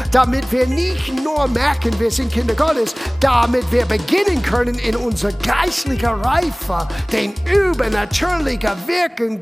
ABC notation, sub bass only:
X:1
M:4/4
L:1/16
Q:"Swing 16ths" 1/4=160
K:Gm
V:1 name="Sub bass" clef=bass
B,,,4- B,,, z D,,4 z4 A,,,2 | D,,4- D,, z D,,4 C,,2 z4 | D,,4- D,, z D,,4 z3 D,, C,,2 | G,,,4- G,,, z G,,,4 F,,,2 z4 |
G,,,4- G,,, z G,,,4 z4 D,,2 | G,,,4- G,,, z G,,,4 F,,,2 z4 |]